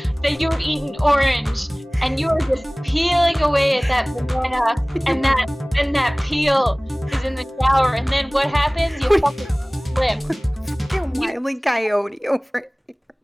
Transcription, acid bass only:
\new Staff \with { instrumentName = "Acid bass" } { \clef bass \time 4/4 \key d \minor \tempo 4 = 127 d16 d,16 d'16 r16 d16 d8 a16 d16 a16 c'16 d16 c16 g16 f16 r16 | d16 d8 a16 d16 a16 d'16 d16 d16 d,16 d'16 r16 d16 d8 a16 | d16 a16 d'16 d16 d16 d,16 d'16 r16 d16 d8 a16 d16 a16 d'16 d16 | d16 d,16 d'16 r16 d16 d8 a16 d16 a16 d'16 d16 d16 d,16 d'16 r16 |
d16 d8 a16 d16 a16 d'16 d16 d16 d,16 d'16 r16 d'16 d,16 r16 d,16 | d16 d,16 d'16 r16 d16 d8 a16 d16 a16 d'16 d16 d16 d,16 d'16 r16 | }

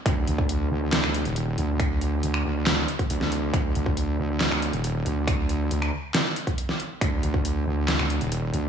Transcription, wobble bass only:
\new Staff \with { instrumentName = "Wobble bass" } { \clef bass \time 4/4 \key ees \lydian \tempo 4 = 138 d,8 d,4 d,8. d,8 ees,,8. d,8~ | d,4 d,8 d,4 r8 d,4 | d,8 d,4 d,8. d,8 ees,,8. d,8~ | d,4 d,8 r2 r8 |
d,8 d,4 d,8. d,8 ees,,8. d,8 | }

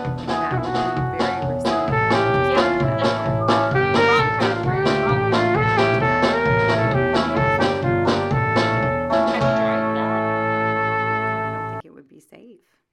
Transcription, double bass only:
\new Staff \with { instrumentName = "Double bass" } { \clef bass \time 2/4 \tempo 4 = 131 e,4 b,,8 r8 | fis,4 e,8 r8 | a,,4 e,4 | a,,4 a,,4 |
g,,4 a,,4 | d,4 a,,4 | a,,4 e,4 | a,,4 e,4 |
g,,4 g,,4 | a,,4 e,4 | a,,2~ | a,,2 | }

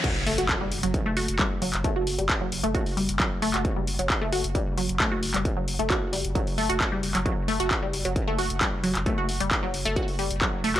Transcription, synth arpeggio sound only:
\new Staff \with { instrumentName = "Synth arpeggio sound" } { \clef bass \time 4/4 \key fis \phrygian \tempo 4 = 133 fis16 r16 a16 fis'16 r16 g16 r16 fis16 r16 a16 fis'16 r16 g16 r16 fis16 r16 | a16 fis'16 r16 g16 r16 fis16 r16 a16 fis'16 r16 g16 r16 fis16 r16 a16 fis'16 | r16 g16 r16 fis16 r16 a16 fis'16 r16 g16 r16 fis16 r16 a16 fis'16 r16 g16 | r16 fis16 r16 a16 fis'16 r16 g16 r16 fis16 r16 a16 fis'16 r16 g16 r16 fis16 |
fis16 r16 a16 fis'16 r16 g16 r16 fis16 r16 a16 fis'16 r16 g16 r16 fis16 r16 | a16 fis'16 r16 g16 r16 fis16 r16 a16 fis'16 r16 g16 r16 fis16 r16 a16 fis'16 | }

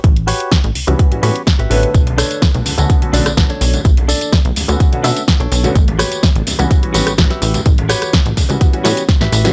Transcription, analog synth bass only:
\new Staff \with { instrumentName = "Analog synth bass" } { \clef bass \time 4/4 \key a \mixolydian \tempo 4 = 126 a,,8 r8. a,,16 cis,16 cis,16 r16 a,16 a,16 r8 a,,16 a,,16 r16 | b,,8 r8. b,,16 d,16 d,16 r16 b,,16 b,,16 b,,16 b,,16 r16 b,,16 r16 | b,,8 r8. b,,16 d,16 d,16 r16 b,16 b,16 r8 b,,16 b,,16 r16 | a,,8 r8. a,,16 cis,16 cis,16 r16 a,,16 a,,16 a,,16 a,,16 r16 a,,16 r16 |
a,,8 r8. a,,16 cis,16 cis,16 r16 a,16 a,16 r8 a,,16 a,,16 r16 | }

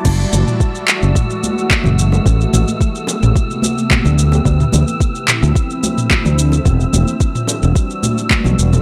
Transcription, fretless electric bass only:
\new Staff \with { instrumentName = "Fretless electric bass" } { \clef bass \time 4/4 \key fis \phrygian \tempo 4 = 109 fis,,16 r16 fis,,16 r4 fis,,16 r4 r16 fis,,8 r16 | a,,16 r16 a,,16 r4 a,,16 r4 r16 d,8 r16 | d,16 r16 d,16 r4 d,16 r4 r16 d,8 r16 | e,,16 r16 e,,16 r4 e,,16 r4 r16 b,,16 e,,16 r16 | }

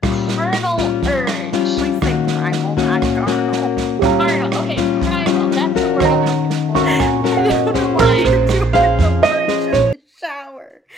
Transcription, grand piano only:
\new Staff \with { instrumentName = "Grand piano" } { \time 4/4 \key bes \minor \tempo 4 = 121 << { r1 | r1 | r1 | r4. des'''16 bes''16 aes''8. ges''16 ees''4 |
r1 | } \\ { r1 | r1 | <g' des'' f'' bes''>1 | <ges' des'' ees'' bes''>1 |
<aes' c'' bes''>1 | } >> }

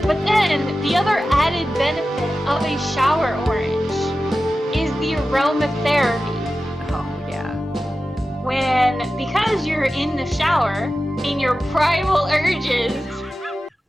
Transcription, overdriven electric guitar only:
\new Staff \with { instrumentName = "Overdriven electric guitar" } { \time 4/4 \key g \mixolydian \tempo 4 = 70 <g b d' a'>2 <g b d' a'>8 <b d' a'>4. | <f c' d' a'>4 <f c' d' a'>4 <f c' d' a'>8 <c' d' a'>4. | r1 | r1 | }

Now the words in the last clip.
But then the other added benefit of a shower orange is the aromatherapy Oh yeah. When because you're in the shower in your primal urges